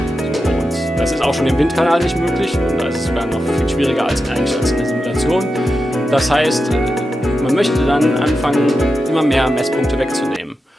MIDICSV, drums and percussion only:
0, 0, Header, 1, 2, 480
1, 0, Start_track
1, 0, Tempo, 521739
1, 411, Time_signature, 4, 2, 24, 8
1, 9533, End_track
2, 0, Start_track
2, 0, Title_t, "Drums"
2, 67, Note_on_c, 9, 82, 51
2, 159, Note_off_c, 9, 82, 0
2, 169, Note_on_c, 9, 82, 91
2, 172, Note_on_c, 9, 37, 91
2, 261, Note_off_c, 9, 82, 0
2, 264, Note_off_c, 9, 37, 0
2, 311, Note_on_c, 9, 38, 71
2, 315, Note_on_c, 9, 82, 48
2, 403, Note_off_c, 9, 38, 0
2, 407, Note_off_c, 9, 82, 0
2, 412, Note_on_c, 9, 36, 117
2, 412, Note_on_c, 9, 82, 78
2, 504, Note_off_c, 9, 36, 0
2, 504, Note_off_c, 9, 82, 0
2, 554, Note_on_c, 9, 82, 54
2, 646, Note_off_c, 9, 82, 0
2, 652, Note_on_c, 9, 82, 86
2, 744, Note_off_c, 9, 82, 0
2, 795, Note_on_c, 9, 82, 50
2, 887, Note_off_c, 9, 82, 0
2, 891, Note_on_c, 9, 36, 91
2, 897, Note_on_c, 9, 82, 64
2, 983, Note_off_c, 9, 36, 0
2, 989, Note_off_c, 9, 82, 0
2, 1030, Note_on_c, 9, 82, 54
2, 1122, Note_off_c, 9, 82, 0
2, 1134, Note_on_c, 9, 82, 106
2, 1226, Note_off_c, 9, 82, 0
2, 1269, Note_on_c, 9, 82, 54
2, 1270, Note_on_c, 9, 37, 89
2, 1361, Note_off_c, 9, 82, 0
2, 1362, Note_off_c, 9, 37, 0
2, 1373, Note_on_c, 9, 36, 111
2, 1373, Note_on_c, 9, 82, 78
2, 1465, Note_off_c, 9, 36, 0
2, 1465, Note_off_c, 9, 82, 0
2, 1613, Note_on_c, 9, 82, 99
2, 1705, Note_off_c, 9, 82, 0
2, 1751, Note_on_c, 9, 82, 51
2, 1843, Note_off_c, 9, 82, 0
2, 1851, Note_on_c, 9, 36, 89
2, 1852, Note_on_c, 9, 39, 89
2, 1852, Note_on_c, 9, 82, 78
2, 1943, Note_off_c, 9, 36, 0
2, 1944, Note_off_c, 9, 39, 0
2, 1944, Note_off_c, 9, 82, 0
2, 1990, Note_on_c, 9, 82, 50
2, 2082, Note_off_c, 9, 82, 0
2, 2092, Note_on_c, 9, 82, 91
2, 2094, Note_on_c, 9, 37, 87
2, 2184, Note_off_c, 9, 82, 0
2, 2186, Note_off_c, 9, 37, 0
2, 2238, Note_on_c, 9, 82, 47
2, 2330, Note_off_c, 9, 82, 0
2, 2333, Note_on_c, 9, 36, 117
2, 2333, Note_on_c, 9, 82, 78
2, 2425, Note_off_c, 9, 36, 0
2, 2425, Note_off_c, 9, 82, 0
2, 2474, Note_on_c, 9, 82, 56
2, 2566, Note_off_c, 9, 82, 0
2, 2572, Note_on_c, 9, 37, 102
2, 2572, Note_on_c, 9, 82, 83
2, 2664, Note_off_c, 9, 37, 0
2, 2664, Note_off_c, 9, 82, 0
2, 2714, Note_on_c, 9, 37, 91
2, 2716, Note_on_c, 9, 82, 50
2, 2806, Note_off_c, 9, 37, 0
2, 2808, Note_off_c, 9, 82, 0
2, 2811, Note_on_c, 9, 36, 93
2, 2816, Note_on_c, 9, 82, 64
2, 2903, Note_off_c, 9, 36, 0
2, 2908, Note_off_c, 9, 82, 0
2, 2951, Note_on_c, 9, 82, 55
2, 3043, Note_off_c, 9, 82, 0
2, 3052, Note_on_c, 9, 37, 94
2, 3054, Note_on_c, 9, 82, 100
2, 3144, Note_off_c, 9, 37, 0
2, 3146, Note_off_c, 9, 82, 0
2, 3189, Note_on_c, 9, 82, 54
2, 3281, Note_off_c, 9, 82, 0
2, 3292, Note_on_c, 9, 82, 80
2, 3293, Note_on_c, 9, 36, 111
2, 3384, Note_off_c, 9, 82, 0
2, 3385, Note_off_c, 9, 36, 0
2, 3430, Note_on_c, 9, 82, 52
2, 3522, Note_off_c, 9, 82, 0
2, 3532, Note_on_c, 9, 82, 100
2, 3624, Note_off_c, 9, 82, 0
2, 3670, Note_on_c, 9, 82, 49
2, 3762, Note_off_c, 9, 82, 0
2, 3770, Note_on_c, 9, 36, 98
2, 3771, Note_on_c, 9, 39, 92
2, 3771, Note_on_c, 9, 82, 76
2, 3862, Note_off_c, 9, 36, 0
2, 3863, Note_off_c, 9, 39, 0
2, 3863, Note_off_c, 9, 82, 0
2, 3907, Note_on_c, 9, 82, 52
2, 3910, Note_on_c, 9, 38, 67
2, 3999, Note_off_c, 9, 82, 0
2, 4002, Note_off_c, 9, 38, 0
2, 4010, Note_on_c, 9, 82, 88
2, 4012, Note_on_c, 9, 37, 92
2, 4102, Note_off_c, 9, 82, 0
2, 4104, Note_off_c, 9, 37, 0
2, 4151, Note_on_c, 9, 38, 70
2, 4155, Note_on_c, 9, 82, 47
2, 4243, Note_off_c, 9, 38, 0
2, 4247, Note_off_c, 9, 82, 0
2, 4252, Note_on_c, 9, 36, 120
2, 4252, Note_on_c, 9, 82, 81
2, 4344, Note_off_c, 9, 36, 0
2, 4344, Note_off_c, 9, 82, 0
2, 4394, Note_on_c, 9, 82, 58
2, 4486, Note_off_c, 9, 82, 0
2, 4492, Note_on_c, 9, 82, 81
2, 4584, Note_off_c, 9, 82, 0
2, 4635, Note_on_c, 9, 82, 47
2, 4727, Note_off_c, 9, 82, 0
2, 4731, Note_on_c, 9, 36, 96
2, 4736, Note_on_c, 9, 82, 62
2, 4823, Note_off_c, 9, 36, 0
2, 4828, Note_off_c, 9, 82, 0
2, 4870, Note_on_c, 9, 82, 54
2, 4962, Note_off_c, 9, 82, 0
2, 4974, Note_on_c, 9, 82, 104
2, 5066, Note_off_c, 9, 82, 0
2, 5110, Note_on_c, 9, 37, 86
2, 5110, Note_on_c, 9, 82, 51
2, 5202, Note_off_c, 9, 37, 0
2, 5202, Note_off_c, 9, 82, 0
2, 5213, Note_on_c, 9, 36, 115
2, 5213, Note_on_c, 9, 82, 80
2, 5305, Note_off_c, 9, 36, 0
2, 5305, Note_off_c, 9, 82, 0
2, 5454, Note_on_c, 9, 82, 102
2, 5546, Note_off_c, 9, 82, 0
2, 5591, Note_on_c, 9, 82, 54
2, 5683, Note_off_c, 9, 82, 0
2, 5691, Note_on_c, 9, 36, 93
2, 5692, Note_on_c, 9, 39, 92
2, 5692, Note_on_c, 9, 82, 78
2, 5783, Note_off_c, 9, 36, 0
2, 5784, Note_off_c, 9, 39, 0
2, 5784, Note_off_c, 9, 82, 0
2, 5830, Note_on_c, 9, 82, 51
2, 5922, Note_off_c, 9, 82, 0
2, 5931, Note_on_c, 9, 82, 92
2, 5933, Note_on_c, 9, 37, 88
2, 6023, Note_off_c, 9, 82, 0
2, 6025, Note_off_c, 9, 37, 0
2, 6076, Note_on_c, 9, 82, 46
2, 6168, Note_off_c, 9, 82, 0
2, 6172, Note_on_c, 9, 36, 122
2, 6173, Note_on_c, 9, 82, 78
2, 6264, Note_off_c, 9, 36, 0
2, 6265, Note_off_c, 9, 82, 0
2, 6315, Note_on_c, 9, 82, 56
2, 6407, Note_off_c, 9, 82, 0
2, 6413, Note_on_c, 9, 37, 99
2, 6413, Note_on_c, 9, 82, 82
2, 6505, Note_off_c, 9, 37, 0
2, 6505, Note_off_c, 9, 82, 0
2, 6553, Note_on_c, 9, 37, 89
2, 6555, Note_on_c, 9, 82, 50
2, 6645, Note_off_c, 9, 37, 0
2, 6647, Note_off_c, 9, 82, 0
2, 6650, Note_on_c, 9, 36, 94
2, 6656, Note_on_c, 9, 82, 64
2, 6742, Note_off_c, 9, 36, 0
2, 6748, Note_off_c, 9, 82, 0
2, 6790, Note_on_c, 9, 82, 56
2, 6882, Note_off_c, 9, 82, 0
2, 6891, Note_on_c, 9, 37, 91
2, 6893, Note_on_c, 9, 82, 102
2, 6983, Note_off_c, 9, 37, 0
2, 6985, Note_off_c, 9, 82, 0
2, 7028, Note_on_c, 9, 82, 55
2, 7120, Note_off_c, 9, 82, 0
2, 7132, Note_on_c, 9, 36, 112
2, 7132, Note_on_c, 9, 82, 79
2, 7224, Note_off_c, 9, 36, 0
2, 7224, Note_off_c, 9, 82, 0
2, 7372, Note_on_c, 9, 82, 105
2, 7464, Note_off_c, 9, 82, 0
2, 7510, Note_on_c, 9, 82, 50
2, 7602, Note_off_c, 9, 82, 0
2, 7610, Note_on_c, 9, 36, 97
2, 7610, Note_on_c, 9, 82, 77
2, 7611, Note_on_c, 9, 39, 89
2, 7702, Note_off_c, 9, 36, 0
2, 7702, Note_off_c, 9, 82, 0
2, 7703, Note_off_c, 9, 39, 0
2, 7747, Note_on_c, 9, 82, 51
2, 7839, Note_off_c, 9, 82, 0
2, 7849, Note_on_c, 9, 82, 92
2, 7852, Note_on_c, 9, 37, 93
2, 7941, Note_off_c, 9, 82, 0
2, 7944, Note_off_c, 9, 37, 0
2, 7991, Note_on_c, 9, 38, 72
2, 7995, Note_on_c, 9, 82, 48
2, 8083, Note_off_c, 9, 38, 0
2, 8087, Note_off_c, 9, 82, 0
2, 8092, Note_on_c, 9, 36, 120
2, 8092, Note_on_c, 9, 82, 81
2, 8184, Note_off_c, 9, 36, 0
2, 8184, Note_off_c, 9, 82, 0
2, 8234, Note_on_c, 9, 82, 55
2, 8326, Note_off_c, 9, 82, 0
2, 8331, Note_on_c, 9, 82, 84
2, 8423, Note_off_c, 9, 82, 0
2, 8474, Note_on_c, 9, 82, 51
2, 8566, Note_off_c, 9, 82, 0
2, 8570, Note_on_c, 9, 36, 95
2, 8574, Note_on_c, 9, 82, 65
2, 8662, Note_off_c, 9, 36, 0
2, 8666, Note_off_c, 9, 82, 0
2, 8709, Note_on_c, 9, 82, 55
2, 8801, Note_off_c, 9, 82, 0
2, 8812, Note_on_c, 9, 82, 105
2, 8904, Note_off_c, 9, 82, 0
2, 8947, Note_on_c, 9, 82, 53
2, 8948, Note_on_c, 9, 37, 92
2, 9039, Note_off_c, 9, 82, 0
2, 9040, Note_off_c, 9, 37, 0
2, 9050, Note_on_c, 9, 82, 80
2, 9052, Note_on_c, 9, 36, 115
2, 9142, Note_off_c, 9, 82, 0
2, 9144, Note_off_c, 9, 36, 0
2, 9290, Note_on_c, 9, 82, 100
2, 9382, Note_off_c, 9, 82, 0
2, 9428, Note_on_c, 9, 82, 51
2, 9520, Note_off_c, 9, 82, 0
2, 9533, End_track
0, 0, End_of_file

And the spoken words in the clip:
So, und das ist auch schon im Windkanal nicht möglich und da ist es sogar noch viel schwieriger als eigentlich als in der Simulation. Das heißt, äh, man möchte dann anfangen, immer mehr Messpunkte wegzunehmen.